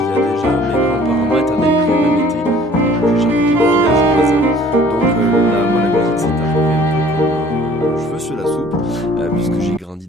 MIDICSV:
0, 0, Header, 1, 4, 480
1, 0, Start_track
1, 0, Key_signature, -3, "major"
1, 0, Tempo, 571973
1, 1337, Time_signature, 4, 2, 24, 8
1, 4207, Tempo, 605449
1, 5167, Tempo, 626959
1, 7087, Tempo, 582524
1, 7943, End_track
2, 0, Start_track
2, 0, Title_t, "Grand piano"
2, 0, Program_c, 0, 0
2, 0, Control_c, 0, 64, 127
2, 0, Note_on_c, 0, 43, 44
2, 0, Note_on_c, 0, 62, 32
2, 0, Note_on_c, 0, 67, 30
2, 0, Note_on_c, 0, 70, 35
2, 97, Note_off_c, 0, 62, 0
2, 99, Note_off_c, 0, 67, 0
2, 102, Note_off_c, 0, 70, 0
2, 124, Note_on_c, 0, 62, 30
2, 130, Note_on_c, 0, 67, 29
2, 130, Note_on_c, 0, 70, 31
2, 346, Note_off_c, 0, 62, 0
2, 349, Note_off_c, 0, 67, 0
2, 349, Note_off_c, 0, 70, 0
2, 369, Note_on_c, 0, 36, 45
2, 391, Control_c, 0, 64, 0
2, 393, Note_off_c, 0, 43, 0
2, 502, Control_c, 0, 64, 127
2, 606, Note_off_c, 0, 36, 0
2, 613, Note_on_c, 0, 63, 34
2, 614, Note_on_c, 0, 67, 33
2, 620, Note_on_c, 0, 72, 35
2, 1061, Note_off_c, 0, 63, 0
2, 1062, Note_off_c, 0, 67, 0
2, 1065, Note_off_c, 0, 72, 0
2, 1090, Note_on_c, 0, 63, 33
2, 1093, Note_on_c, 0, 67, 33
2, 1097, Note_on_c, 0, 72, 38
2, 1310, Note_off_c, 0, 63, 0
2, 1311, Note_off_c, 0, 67, 0
2, 1313, Note_off_c, 0, 72, 0
2, 1326, Note_on_c, 0, 41, 44
2, 1353, Control_c, 0, 64, 0
2, 1466, Control_c, 0, 64, 127
2, 1565, Note_off_c, 0, 41, 0
2, 1574, Note_on_c, 0, 60, 32
2, 1578, Note_on_c, 0, 68, 32
2, 1581, Note_on_c, 0, 72, 33
2, 2023, Note_off_c, 0, 60, 0
2, 2025, Note_off_c, 0, 68, 0
2, 2026, Note_off_c, 0, 72, 0
2, 2058, Note_on_c, 0, 60, 33
2, 2063, Note_on_c, 0, 68, 32
2, 2064, Note_on_c, 0, 72, 36
2, 2273, Note_off_c, 0, 60, 0
2, 2276, Note_off_c, 0, 68, 0
2, 2276, Note_off_c, 0, 72, 0
2, 2298, Note_on_c, 0, 34, 51
2, 2311, Control_c, 0, 64, 0
2, 2441, Control_c, 0, 64, 127
2, 2530, Note_off_c, 0, 34, 0
2, 2531, Note_on_c, 0, 62, 35
2, 2537, Note_on_c, 0, 68, 39
2, 2541, Note_on_c, 0, 70, 38
2, 2978, Note_off_c, 0, 62, 0
2, 2981, Note_off_c, 0, 68, 0
2, 2983, Note_off_c, 0, 70, 0
2, 3015, Note_on_c, 0, 62, 40
2, 3017, Note_on_c, 0, 68, 36
2, 3022, Note_on_c, 0, 70, 43
2, 3227, Note_off_c, 0, 62, 0
2, 3228, Note_off_c, 0, 68, 0
2, 3231, Note_off_c, 0, 70, 0
2, 3252, Note_on_c, 0, 36, 53
2, 3267, Control_c, 0, 64, 0
2, 3403, Control_c, 0, 64, 127
2, 3479, Note_off_c, 0, 36, 0
2, 3494, Note_on_c, 0, 63, 38
2, 3499, Note_on_c, 0, 67, 36
2, 3502, Note_on_c, 0, 70, 38
2, 3934, Note_off_c, 0, 63, 0
2, 3936, Note_off_c, 0, 67, 0
2, 3938, Note_off_c, 0, 70, 0
2, 3966, Note_on_c, 0, 63, 38
2, 3971, Note_on_c, 0, 67, 37
2, 3971, Note_on_c, 0, 70, 43
2, 4185, Note_off_c, 0, 63, 0
2, 4188, Note_off_c, 0, 67, 0
2, 4188, Note_off_c, 0, 70, 0
2, 4219, Note_on_c, 0, 34, 49
2, 4222, Control_c, 0, 64, 0
2, 4346, Control_c, 0, 64, 127
2, 4442, Note_off_c, 0, 34, 0
2, 4453, Note_on_c, 0, 62, 38
2, 4457, Note_on_c, 0, 68, 37
2, 4459, Note_on_c, 0, 70, 43
2, 4895, Note_off_c, 0, 62, 0
2, 4897, Note_off_c, 0, 68, 0
2, 4898, Note_off_c, 0, 70, 0
2, 4934, Note_on_c, 0, 62, 34
2, 4934, Note_on_c, 0, 68, 33
2, 4939, Note_on_c, 0, 70, 39
2, 5150, Note_off_c, 0, 62, 0
2, 5150, Note_off_c, 0, 68, 0
2, 5153, Note_off_c, 0, 70, 0
2, 5176, Note_on_c, 0, 39, 44
2, 5183, Control_c, 0, 64, 0
2, 5312, Control_c, 0, 64, 127
2, 5406, Note_off_c, 0, 39, 0
2, 5410, Note_on_c, 0, 63, 30
2, 5413, Note_on_c, 0, 67, 30
2, 5415, Note_on_c, 0, 70, 31
2, 5864, Note_off_c, 0, 63, 0
2, 5866, Note_off_c, 0, 67, 0
2, 5867, Note_off_c, 0, 70, 0
2, 5895, Note_on_c, 0, 63, 28
2, 5900, Note_on_c, 0, 67, 27
2, 5905, Note_on_c, 0, 70, 30
2, 6112, Note_off_c, 0, 63, 0
2, 6115, Note_off_c, 0, 67, 0
2, 6118, Note_off_c, 0, 70, 0
2, 6143, Note_on_c, 0, 46, 35
2, 6372, Note_off_c, 0, 46, 0
2, 6378, Note_on_c, 0, 63, 30
2, 6383, Note_on_c, 0, 67, 29
2, 6386, Note_on_c, 0, 70, 34
2, 6824, Note_off_c, 0, 63, 0
2, 6827, Note_off_c, 0, 67, 0
2, 6828, Note_off_c, 0, 70, 0
2, 6860, Note_on_c, 0, 63, 33
2, 6862, Note_on_c, 0, 67, 30
2, 6862, Note_on_c, 0, 70, 33
2, 7069, Note_off_c, 0, 63, 0
2, 7070, Note_off_c, 0, 67, 0
2, 7070, Note_off_c, 0, 70, 0
2, 7088, Note_on_c, 0, 34, 44
2, 7104, Control_c, 0, 64, 0
2, 7214, Note_on_c, 0, 62, 30
2, 7245, Control_c, 0, 64, 127
2, 7331, Note_on_c, 0, 65, 32
2, 7407, Note_off_c, 0, 62, 0
2, 7452, Note_on_c, 0, 62, 31
2, 7525, Note_off_c, 0, 65, 0
2, 7559, Note_off_c, 0, 34, 0
2, 7571, Note_on_c, 0, 34, 36
2, 7644, Note_off_c, 0, 62, 0
2, 7692, Note_on_c, 0, 41, 31
2, 7801, Note_on_c, 0, 65, 32
2, 7881, Note_off_c, 0, 41, 0
2, 7943, Note_off_c, 0, 34, 0
2, 7943, Note_off_c, 0, 65, 0
2, 7943, End_track
3, 0, Start_track
3, 0, Title_t, "Violin"
3, 0, Program_c, 1, 40
3, 0, Note_on_c, 1, 67, 58
3, 377, Note_on_c, 1, 65, 47
3, 390, Note_off_c, 1, 67, 0
3, 849, Note_on_c, 1, 63, 52
3, 861, Note_off_c, 1, 65, 0
3, 2294, Note_off_c, 1, 63, 0
3, 2297, Note_on_c, 1, 62, 48
3, 3231, Note_off_c, 1, 62, 0
3, 3245, Note_on_c, 1, 67, 59
3, 3710, Note_off_c, 1, 67, 0
3, 3716, Note_on_c, 1, 63, 51
3, 4212, Note_on_c, 1, 65, 60
3, 4224, Note_off_c, 1, 63, 0
3, 5167, Note_on_c, 1, 67, 54
3, 5178, Note_off_c, 1, 65, 0
3, 6853, Note_off_c, 1, 67, 0
3, 7943, End_track
4, 0, Start_track
4, 0, Title_t, "Cello"
4, 0, Program_c, 2, 42
4, 127, Note_on_c, 2, 60, 55
4, 194, Note_off_c, 2, 60, 0
4, 365, Note_on_c, 2, 62, 58
4, 432, Note_off_c, 2, 62, 0
4, 608, Note_on_c, 2, 60, 52
4, 848, Note_off_c, 2, 60, 0
4, 858, Note_on_c, 2, 58, 61
4, 1093, Note_off_c, 2, 58, 0
4, 1098, Note_on_c, 2, 60, 53
4, 1166, Note_off_c, 2, 60, 0
4, 1342, Note_on_c, 2, 63, 60
4, 1576, Note_off_c, 2, 63, 0
4, 1588, Note_on_c, 2, 62, 63
4, 1819, Note_off_c, 2, 62, 0
4, 1831, Note_on_c, 2, 60, 54
4, 1898, Note_off_c, 2, 60, 0
4, 2064, Note_on_c, 2, 58, 57
4, 2131, Note_off_c, 2, 58, 0
4, 2301, Note_on_c, 2, 60, 68
4, 2531, Note_off_c, 2, 60, 0
4, 2536, Note_on_c, 2, 58, 62
4, 2761, Note_on_c, 2, 62, 72
4, 2773, Note_off_c, 2, 58, 0
4, 3003, Note_off_c, 2, 62, 0
4, 3008, Note_on_c, 2, 65, 67
4, 3243, Note_on_c, 2, 63, 74
4, 3256, Note_off_c, 2, 65, 0
4, 3482, Note_on_c, 2, 62, 75
4, 3494, Note_off_c, 2, 63, 0
4, 3708, Note_off_c, 2, 62, 0
4, 3713, Note_on_c, 2, 60, 63
4, 3781, Note_off_c, 2, 60, 0
4, 3965, Note_on_c, 2, 58, 67
4, 4032, Note_off_c, 2, 58, 0
4, 4202, Note_on_c, 2, 60, 70
4, 4320, Note_off_c, 2, 60, 0
4, 4324, Note_on_c, 2, 58, 63
4, 4572, Note_on_c, 2, 56, 59
4, 4584, Note_off_c, 2, 58, 0
4, 4686, Note_on_c, 2, 55, 68
4, 4698, Note_off_c, 2, 56, 0
4, 4923, Note_off_c, 2, 55, 0
4, 4927, Note_on_c, 2, 53, 57
4, 5166, Note_off_c, 2, 53, 0
4, 5182, Note_on_c, 2, 51, 60
4, 6592, Note_off_c, 2, 51, 0
4, 7564, Note_on_c, 2, 53, 50
4, 7782, Note_off_c, 2, 53, 0
4, 7787, Note_on_c, 2, 55, 57
4, 7943, Note_off_c, 2, 55, 0
4, 7943, End_track
0, 0, End_of_file